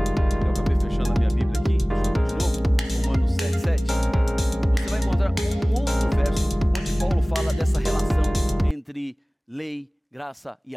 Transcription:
0.00 0.12 F1 medium
0.00 0.14 D#3 medium
0.00 0.14 G3 medium
0.00 0.14 G#3 medium
0.00 0.14 F4 medium
0.06 closed hi-hat medium
0.17 0.50 F1 medium
0.17 1.88 D#3 medium
0.17 1.88 G3 medium
0.17 1.88 G#3 medium
0.17 1.88 F4 medium
0.17 0.22 G4 medium
0.17 kick loud
0.31 closed hi-hat soft
0.42 kick medium
0.56 0.87 F1 medium
0.56 closed hi-hat medium
0.66 kick loud
0.80 closed hi-hat soft
0.91 1.24 F1 medium
1.05 1.09 G#5 medium
1.05 closed hi-hat medium
1.16 1.25 F5 medium
1.16 kick loud
1.30 1.61 C2 loud
1.30 closed hi-hat soft
1.41 1.46 G4 medium
1.41 kick medium
1.55 1.59 F5 medium
1.55 closed hi-hat medium
1.66 1.74 G4 medium
1.66 kick loud
1.80 2.11 F1 medium
1.80 closed hi-hat soft
1.90 2.13 D#3 medium
1.90 2.13 G3 medium
1.90 2.13 G#3 medium
1.90 2.13 F4 medium
1.90 1.99 G4 medium
2.04 closed hi-hat medium
2.15 2.48 A#1 medium
2.15 3.86 G#3 medium
2.15 3.86 C4 medium
2.15 3.86 C#4 medium
2.15 2.20 G#4 medium
2.15 3.86 A#4 medium
2.15 kick loud
2.29 closed hi-hat soft
2.40 kick medium
2.40 open hi-hat loud
2.54 2.85 A#1 medium
2.54 closed hi-hat medium
2.65 kick loud
2.79 finger snap medium
2.79 closed hi-hat soft
2.90 3.23 A#1 medium
2.90 open hi-hat medium
3.04 3.07 A#5 medium
3.04 closed hi-hat medium
3.14 3.23 F5 medium
3.14 kick loud
3.28 3.60 F2 loud
3.39 3.44 G#4 medium
3.39 finger snap medium
3.39 open hi-hat loud
3.53 3.57 F5 medium
3.53 closed hi-hat medium
3.64 3.72 G#4 medium
3.64 kick loud
3.78 4.09 A#1 medium
3.78 closed hi-hat soft
3.89 4.11 G#3 medium
3.89 4.11 C4 medium
3.89 4.11 C#4 medium
3.89 3.97 G#4 medium
3.89 4.11 A#4 loud
3.89 open hi-hat medium
4.03 closed hi-hat medium
4.13 4.47 A#1 medium
4.13 5.84 G#3 medium
4.13 5.84 C4 medium
4.13 5.84 C#4 medium
4.13 4.19 G#4 medium
4.13 5.84 A#4 medium
4.13 kick loud
4.28 closed hi-hat medium
4.38 kick medium
4.38 open hi-hat medium
4.52 4.83 A#1 medium
4.52 closed hi-hat medium
4.63 kick loud
4.77 finger snap medium
4.77 closed hi-hat soft
4.88 5.21 A#1 medium
4.88 open hi-hat medium
5.02 5.06 A#5 medium
5.02 closed hi-hat medium
5.13 5.21 F5 medium
5.13 kick loud
5.27 5.58 F2 loud
5.37 5.43 G#4 medium
5.37 finger snap medium
5.37 kick medium
5.37 open hi-hat medium
5.51 5.55 F5 medium
5.51 closed hi-hat medium
5.62 5.71 G#4 medium
5.62 kick loud
5.76 6.07 A#1 medium
5.76 closed hi-hat soft
5.87 6.09 G#3 medium
5.87 6.09 C4 medium
5.87 6.09 C#4 medium
5.87 5.96 G#4 medium
5.87 6.09 A#4 medium
5.87 open hi-hat medium
6.01 closed hi-hat medium
6.12 6.45 F1 loud
6.12 7.83 D#3 medium
6.12 7.83 G3 medium
6.12 7.83 G#3 medium
6.12 7.83 F4 medium
6.12 6.17 G4 medium
6.12 kick loud
6.26 closed hi-hat medium
6.37 kick medium
6.37 open hi-hat loud
6.51 6.82 F1 medium
6.51 closed hi-hat medium
6.61 kick loud
6.75 finger snap medium
6.75 closed hi-hat soft
6.86 7.19 F1 medium
6.86 open hi-hat medium
7.00 7.04 G#5 medium
7.00 closed hi-hat medium
7.11 7.20 F5 medium
7.11 kick loud
7.25 7.56 C2 medium
7.36 7.41 G4 loud
7.36 finger snap medium
7.36 open hi-hat loud
7.50 7.54 F5 medium
7.50 closed hi-hat medium
7.61 7.69 G4 medium
7.61 kick loud
7.75 8.06 F1 medium
7.75 closed hi-hat medium
7.85 8.08 D#3 medium
7.85 8.08 G3 medium
7.85 8.08 G#3 medium
7.85 8.08 F4 medium
7.85 7.94 G4 medium
7.85 open hi-hat medium
7.99 closed hi-hat medium
8.10 8.43 F1 medium
8.10 8.71 D#3 medium
8.10 8.71 G3 medium
8.10 8.71 G#3 medium
8.10 8.71 F4 medium
8.10 8.15 G4 medium
8.10 kick loud
8.24 closed hi-hat medium
8.35 kick medium
8.35 open hi-hat loud
8.49 8.71 F1 medium
8.49 closed hi-hat medium
8.60 kick loud

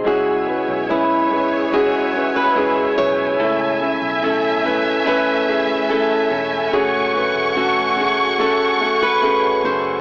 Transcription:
0.00 0.14 G#2 medium
0.04 0.65 C#2 medium
0.04 1.26 C#3 medium
0.04 3.38 C#3 medium
0.04 0.45 G#3 medium
0.04 0.45 C#4 medium
0.04 0.45 E4 medium
0.04 0.86 F#4 medium
0.04 0.45 G#4 loud
0.04 0.89 G#4 medium
0.04 3.36 G#4 medium
0.04 3.35 C#5 medium
0.04 6.69 E5 medium
0.04 10.00 G#5 medium
0.46 0.86 G#3 medium
0.46 0.87 C#4 medium
0.46 0.87 E4 medium
0.46 0.87 B4 medium
0.69 2.94 B1 medium
0.88 1.28 G#3 medium
0.88 1.28 C#4 medium
0.88 1.72 C#4 medium
0.88 1.29 E4 medium
0.88 1.73 E4 medium
0.88 1.76 E4 medium
0.88 1.73 G#4 medium
0.88 1.29 B4 medium
1.30 1.70 G#3 medium
1.30 1.70 C#4 medium
1.30 1.70 E4 medium
1.30 1.70 B4 medium
1.72 2.12 G#3 medium
1.72 2.12 C#4 medium
1.72 2.56 C#4 medium
1.72 2.12 E4 medium
1.72 2.56 E4 medium
1.72 2.13 F#4 loud
1.72 2.31 G#4 medium
1.72 2.56 G#4 medium
2.13 2.53 G#3 medium
2.13 2.54 C#4 medium
2.13 2.54 E4 medium
2.13 2.54 B4 medium
2.36 2.97 B4 medium
2.55 2.95 G#3 medium
2.55 2.95 C#4 medium
2.55 4.22 C#4 medium
2.55 2.95 E4 medium
2.55 2.97 E4 medium
2.55 2.96 G#4 loud
2.55 3.40 G#4 medium
2.97 3.36 B1 medium
2.97 3.37 G#3 medium
2.97 3.37 C#4 medium
2.97 4.23 E4 medium
2.97 3.37 E4 medium
2.97 3.37 B4 medium
2.97 5.98 C#5 loud
3.39 3.98 C#2 medium
3.39 4.60 C#3 medium
3.39 6.73 C#3 medium
3.39 3.78 A3 medium
3.39 10.00 A3 medium
3.39 3.79 C#4 medium
3.39 3.79 E4 medium
3.39 4.24 A4 medium
3.39 3.79 A4 loud
3.39 6.72 E5 loud
3.80 4.20 A3 medium
3.80 4.20 C#4 medium
3.80 4.21 E4 medium
3.80 4.21 A4 medium
4.02 6.27 B1 medium
4.22 4.62 A3 medium
4.22 5.06 A3 medium
4.22 4.62 C#4 medium
4.22 5.07 C#4 medium
4.22 4.63 E4 medium
4.22 4.63 A4 medium
4.22 5.07 A4 medium
4.64 5.04 A3 medium
4.64 5.04 C#4 medium
4.64 5.04 E4 medium
4.64 5.04 B4 loud
5.05 5.45 A3 loud
5.05 5.89 A3 medium
5.05 5.45 C#4 loud
5.05 5.90 C#4 medium
5.05 5.46 E4 loud
5.05 5.90 A4 medium
5.05 5.46 B4 loud
5.47 5.87 A3 medium
5.47 5.87 C#4 medium
5.47 5.87 E4 medium
5.47 5.88 G#4 medium
5.89 6.29 A3 medium
5.89 7.56 A3 medium
5.89 6.29 C#4 medium
5.89 6.31 C#4 medium
5.89 6.29 E4 medium
5.89 6.73 A4 loud
5.89 6.29 A4 loud
5.89 7.57 A4 medium
6.30 6.70 E1 medium
6.30 6.70 A3 medium
6.30 6.70 C#4 medium
6.30 7.57 C#4 medium
6.30 6.71 E4 medium
6.30 6.71 A4 medium
6.72 7.31 F#1 loud
6.72 10.00 F#2 medium
6.72 7.12 A3 loud
6.72 7.12 C#4 medium
6.72 7.12 F#4 medium
6.72 7.52 G#4 medium
6.72 7.13 C#5 loud
6.72 10.00 F#5 medium
6.72 10.00 C#6 loud
7.14 7.54 A3 medium
7.14 7.54 C#4 medium
7.14 7.54 F#4 medium
7.14 7.54 B4 medium
7.35 9.60 E1 medium
7.56 7.95 A3 medium
7.56 8.39 A3 medium
7.56 7.95 C#4 medium
7.56 8.39 C#4 medium
7.56 7.96 F#4 medium
7.56 8.39 F#4 medium
7.56 7.96 A4 medium
7.56 8.40 A4 medium
7.96 8.36 A3 medium
7.96 8.37 C#4 medium
7.96 8.37 F#4 medium
7.96 8.37 G#4 medium
8.38 8.78 A3 medium
8.38 9.22 A3 medium
8.38 8.79 C#4 medium
8.38 9.22 C#4 medium
8.38 8.79 F#4 medium
8.38 9.04 A4 medium
8.38 8.79 A4 loud
8.38 9.23 A4 medium
8.80 9.20 A3 medium
8.80 9.20 C#4 medium
8.80 9.21 F#4 medium
8.80 9.21 A4 medium
9.02 9.64 B4 medium
9.22 9.62 A3 medium
9.22 10.00 A3 medium
9.22 9.62 C#4 medium
9.22 9.64 C#4 medium
9.22 9.62 F#4 medium
9.22 9.63 G#4 loud
9.22 10.00 A4 medium
9.63 10.00 F#1 medium
9.63 10.00 A3 medium
9.63 10.00 C#4 medium
9.63 10.00 F#4 medium
9.63 10.00 A4 medium
9.63 10.00 C5 medium

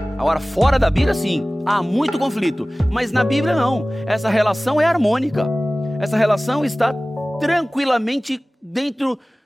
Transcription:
0.00 0.57 G1 medium
0.00 0.92 G3 medium
0.00 0.93 D4 medium
0.00 0.94 A4 medium
0.00 0.94 A#4 medium
0.00 0.95 E5 medium
0.61 0.94 F#1 medium
0.61 kick medium
0.61 closed hi-hat medium
0.95 3.10 E3 medium
0.95 3.11 B3 medium
0.95 3.11 F#4 medium
0.95 3.12 G#4 medium
0.95 kick loud
0.95 closed hi-hat medium
1.01 3.13 D5 medium
1.70 closed hi-hat medium
2.06 cross-stick medium
2.06 closed hi-hat medium
2.79 kick medium
2.79 closed hi-hat medium
3.14 5.29 A2 medium
3.14 5.29 A3 medium
3.14 5.30 G4 medium
3.18 5.31 B4 medium
3.18 5.31 C#5 medium
5.33 7.47 D3 medium
5.33 7.48 A3 medium
5.33 7.49 F#4 medium
5.37 6.78 B4 medium
5.37 6.78 E5 medium
6.81 7.14 A4 soft
6.81 7.14 F#5 soft
7.17 7.33 C#5 soft
7.17 7.33 A5 medium
7.34 7.69 D5 soft
7.34 7.68 B5 soft

